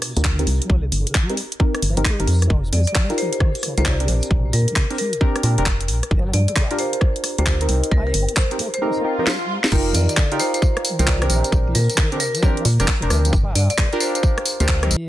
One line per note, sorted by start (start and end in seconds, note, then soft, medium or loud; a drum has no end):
0.00 0.13 D4 medium
0.00 0.13 F4 medium
0.00 0.13 G4 medium
0.00 0.13 A#4 loud
0.00 cross-stick soft
0.00 open hi-hat loud
0.17 0.46 D2 loud
0.17 0.36 D4 medium
0.17 0.36 F4 medium
0.17 0.36 G4 medium
0.17 0.36 A#4 medium
0.17 closed hi-hat medium
0.24 kick loud
0.24 clap loud
0.39 1.26 C4 medium
0.39 1.26 D#4 medium
0.39 1.26 G4 medium
0.39 1.26 A#4 medium
0.39 closed hi-hat soft
0.47 0.60 C2 medium
0.47 open hi-hat medium
0.62 closed hi-hat medium
0.70 0.90 C2 medium
0.70 kick loud
0.92 1.05 G1 medium
0.92 open hi-hat medium
1.07 closed hi-hat medium
1.15 kick loud
1.15 clap loud
1.29 1.35 C4 medium
1.29 1.35 D#4 medium
1.29 1.35 G4 medium
1.29 1.35 A#4 medium
1.29 closed hi-hat soft
1.37 open hi-hat medium
1.52 closed hi-hat medium
1.60 1.81 C4 medium
1.60 1.81 D#4 medium
1.60 1.81 G4 medium
1.60 1.81 A#4 loud
1.60 kick loud
1.75 cross-stick medium
1.75 closed hi-hat soft
1.82 1.95 G1 loud
1.82 open hi-hat loud
1.97 2.04 G1 medium
1.97 2.07 C4 medium
1.97 2.07 D#4 medium
1.97 2.07 G4 medium
1.97 2.07 A#4 loud
1.97 closed hi-hat medium
2.05 kick loud
2.05 clap loud
2.20 2.27 G1 medium
2.20 2.49 C4 medium
2.20 2.49 D#4 medium
2.20 2.49 G4 medium
2.20 2.49 A#4 medium
2.20 closed hi-hat soft
2.27 2.48 F2 loud
2.27 open hi-hat medium
2.42 cross-stick soft
2.42 closed hi-hat medium
2.50 2.71 F1 medium
2.50 kick loud
2.73 2.86 F2 medium
2.73 2.82 D5 medium
2.73 open hi-hat medium
2.87 2.92 D5 medium
2.87 closed hi-hat medium
2.95 kick loud
2.95 clap loud
3.10 3.74 D#4 medium
3.10 3.74 F4 medium
3.10 3.74 G4 medium
3.10 3.74 A#4 loud
3.10 closed hi-hat soft
3.18 3.27 C5 medium
3.18 open hi-hat medium
3.33 3.38 C5 medium
3.33 closed hi-hat medium
3.40 kick loud
3.40 cross-stick medium
3.55 closed hi-hat soft
3.63 cross-stick soft
3.63 open hi-hat loud
3.77 4.07 C2 loud
3.77 3.97 D#4 medium
3.77 3.97 F4 medium
3.77 3.97 G4 medium
3.77 3.97 A#4 medium
3.77 3.84 C5 medium
3.77 closed hi-hat medium
3.85 4.01 D5 medium
3.85 kick loud
3.85 clap loud
4.00 4.87 C4 medium
4.00 4.87 D4 medium
4.00 4.87 G4 medium
4.00 4.87 A#4 medium
4.00 closed hi-hat soft
4.08 4.21 A#1 medium
4.08 open hi-hat medium
4.23 closed hi-hat medium
4.31 4.51 A#1 medium
4.31 kick loud
4.53 4.66 A#2 medium
4.53 4.68 A#4 medium
4.53 open hi-hat medium
4.68 closed hi-hat medium
4.76 kick loud
4.76 clap loud
4.90 4.96 C4 medium
4.90 4.96 D4 medium
4.90 4.96 G4 medium
4.90 4.96 A#4 medium
4.90 closed hi-hat soft
4.98 5.63 A#4 medium
4.98 open hi-hat medium
5.13 closed hi-hat medium
5.21 5.42 C4 medium
5.21 5.42 D4 medium
5.21 5.42 G4 medium
5.21 5.42 A#4 loud
5.21 kick loud
5.36 cross-stick medium
5.36 closed hi-hat soft
5.43 5.56 A#2 loud
5.43 5.55 C4 medium
5.43 5.55 D4 medium
5.43 5.55 G4 medium
5.43 5.55 A#4 medium
5.43 open hi-hat loud
5.58 5.90 F1 medium
5.58 5.64 C4 medium
5.58 5.64 D4 medium
5.58 5.64 G4 medium
5.58 5.64 A#4 loud
5.58 closed hi-hat medium
5.66 kick loud
5.66 clap loud
5.81 closed hi-hat medium
5.88 6.02 A#1 medium
5.88 open hi-hat medium
6.03 cross-stick soft
6.03 closed hi-hat medium
6.11 6.32 G1 medium
6.11 kick loud
6.33 6.47 G2 medium
6.33 6.43 D5 medium
6.33 open hi-hat loud
6.48 6.53 D5 medium
6.48 closed hi-hat medium
6.56 kick loud
6.56 clap loud
6.71 7.35 D4 medium
6.71 7.35 F4 medium
6.71 7.35 G4 medium
6.71 7.35 A#4 loud
6.71 closed hi-hat soft
6.79 6.88 C5 medium
6.79 open hi-hat medium
6.93 6.98 C5 medium
6.93 closed hi-hat medium
7.01 kick loud
7.01 cross-stick medium
7.16 closed hi-hat soft
7.24 cross-stick soft
7.24 open hi-hat loud
7.38 7.68 D2 loud
7.38 7.58 D4 medium
7.38 7.58 F4 medium
7.38 7.58 G4 medium
7.38 7.58 A#4 medium
7.38 7.45 C5 medium
7.38 closed hi-hat medium
7.46 kick loud
7.46 clap loud
7.61 8.48 C4 medium
7.61 8.48 D#4 medium
7.61 8.48 G4 medium
7.61 8.48 A#4 medium
7.61 closed hi-hat medium
7.69 7.82 C2 medium
7.69 open hi-hat loud
7.84 closed hi-hat medium
7.91 8.12 C2 loud
7.91 8.04 A#4 medium
7.91 kick loud
8.07 8.15 A#4 medium
8.14 8.27 G1 medium
8.14 open hi-hat loud
8.29 closed hi-hat medium
8.36 8.52 C5 medium
8.36 kick loud
8.36 clap loud
8.51 8.57 C4 medium
8.51 8.57 D#4 medium
8.51 8.57 G4 medium
8.51 8.57 A#4 medium
8.51 closed hi-hat soft
8.59 open hi-hat loud
8.74 8.82 C5 medium
8.74 closed hi-hat medium
8.82 9.02 C4 medium
8.82 9.02 D#4 medium
8.82 9.02 G4 medium
8.82 9.02 A#4 loud
8.82 swell medium
9.04 9.15 C4 medium
9.04 9.15 D#4 medium
9.04 9.15 G4 medium
9.04 9.16 A#4 medium
9.19 9.25 C4 medium
9.19 9.25 D#4 medium
9.19 9.25 G4 medium
9.19 9.25 A#4 medium
9.27 snare loud
9.64 snare medium
9.72 9.93 F1 loud
9.72 10.26 D#4 loud
9.72 10.26 F4 medium
9.72 10.26 G4 medium
9.72 10.26 A#4 loud
9.72 kick loud
9.72 crash loud
9.72 tambourine soft
9.95 10.08 F2 medium
9.95 10.04 D5 medium
9.95 open hi-hat loud
9.95 tambourine medium
10.09 10.14 D5 medium
10.09 closed hi-hat medium
10.09 tambourine soft
10.17 kick loud
10.17 clap loud
10.17 tambourine soft
10.32 10.96 D#4 loud
10.32 10.96 F4 medium
10.32 10.96 G4 medium
10.32 10.96 A#4 loud
10.32 closed hi-hat soft
10.40 10.49 C5 medium
10.40 open hi-hat medium
10.40 tambourine medium
10.54 10.59 C5 medium
10.54 closed hi-hat medium
10.54 tambourine soft
10.62 kick loud
10.62 tambourine soft
10.77 cross-stick medium
10.77 closed hi-hat soft
10.85 open hi-hat loud
10.85 tambourine medium
10.99 11.28 C2 loud
10.99 11.18 D#4 medium
10.99 11.18 F4 medium
10.99 11.18 G4 medium
10.99 11.18 A#4 medium
10.99 11.06 C5 medium
10.99 closed hi-hat medium
10.99 tambourine soft
11.07 11.22 D5 medium
11.07 kick loud
11.07 clap loud
11.07 tambourine soft
11.22 12.09 C4 medium
11.22 12.09 D4 medium
11.22 12.09 G4 medium
11.22 12.09 A#4 medium
11.22 cross-stick medium
11.22 closed hi-hat soft
11.30 11.43 A#1 medium
11.30 open hi-hat loud
11.30 tambourine medium
11.44 closed hi-hat medium
11.44 tambourine soft
11.52 11.73 A#1 loud
11.52 kick loud
11.52 tambourine soft
11.75 11.88 A#2 medium
11.75 11.90 A#4 medium
11.75 open hi-hat loud
11.75 tambourine medium
11.90 closed hi-hat medium
11.90 tambourine soft
11.97 kick loud
11.97 clap loud
12.12 12.18 C4 medium
12.12 12.18 D4 medium
12.12 12.18 G4 medium
12.12 12.18 A#4 medium
12.12 closed hi-hat soft
12.20 12.85 A#4 medium
12.20 open hi-hat medium
12.20 tambourine medium
12.35 closed hi-hat medium
12.35 tambourine soft
12.43 12.63 C4 medium
12.43 12.63 D4 medium
12.43 12.63 G4 medium
12.43 12.63 A#4 loud
12.43 kick loud
12.43 tambourine soft
12.57 closed hi-hat soft
12.65 12.78 A#2 loud
12.65 open hi-hat loud
12.65 tambourine medium
12.80 12.87 F1 loud
12.80 12.89 C4 medium
12.80 12.89 D4 medium
12.80 12.89 G4 medium
12.80 12.89 A#4 loud
12.80 cross-stick soft
12.80 closed hi-hat medium
12.80 tambourine soft
12.88 kick loud
12.88 clap loud
12.88 tambourine soft
13.02 13.09 F1 medium
13.02 13.32 C4 medium
13.02 13.32 D4 medium
13.02 13.32 G4 medium
13.02 13.32 A#4 medium
13.02 closed hi-hat soft
13.10 13.31 D2 loud
13.10 cross-stick medium
13.10 open hi-hat medium
13.10 tambourine medium
13.25 closed hi-hat medium
13.25 tambourine soft
13.33 13.54 G1 loud
13.33 kick loud
13.33 tambourine soft
13.55 13.68 G2 medium
13.55 13.65 D5 medium
13.55 open hi-hat loud
13.55 tambourine medium
13.70 13.75 D5 medium
13.70 closed hi-hat medium
13.70 tambourine soft
13.78 kick loud
13.78 clap loud
13.78 tambourine soft
13.93 14.57 D4 loud
13.93 14.57 F4 medium
13.93 14.57 G4 medium
13.93 14.57 A#4 loud
13.93 closed hi-hat soft
14.00 14.10 C5 medium
14.00 open hi-hat medium
14.00 tambourine medium
14.15 14.20 C5 medium
14.15 closed hi-hat medium
14.15 tambourine soft
14.23 kick loud
14.23 tambourine soft
14.38 cross-stick medium
14.38 closed hi-hat soft
14.46 open hi-hat loud
14.46 tambourine medium
14.60 14.89 D2 loud
14.60 14.79 D4 medium
14.60 14.79 F4 medium
14.60 14.79 G4 medium
14.60 14.79 A#4 medium
14.60 14.67 C5 medium
14.60 closed hi-hat medium
14.60 tambourine soft
14.68 kick loud
14.68 clap loud
14.68 tambourine soft
14.83 14.97 C4 medium
14.83 14.97 D#4 medium
14.83 14.97 G4 medium
14.83 14.97 A#4 medium
14.83 cross-stick medium
14.83 closed hi-hat medium
14.91 14.97 C2 medium
14.91 open hi-hat loud
14.91 tambourine medium